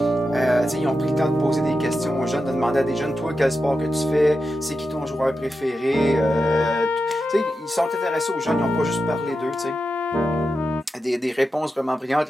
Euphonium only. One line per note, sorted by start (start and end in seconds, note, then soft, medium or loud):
0.00 0.29 D4 medium
0.28 0.71 D3 medium
0.69 1.98 D#3 medium
1.99 2.41 F3 medium
2.41 3.31 F3 medium
3.30 5.06 D#3 medium
5.94 6.25 G3 medium
8.45 8.77 G#3 medium
10.13 10.45 G3 medium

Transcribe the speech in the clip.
Euh, ils ont pris le temps de poser des questions aux jeunes, de demander à des jeunes, toi, quel sport que tu fais, c'est qui ton joueur préféré? Euh, ils sont intéressés aux jeunes, ils n'ont pas juste parlé d'eux. Des, des réponses vraiment brillantes.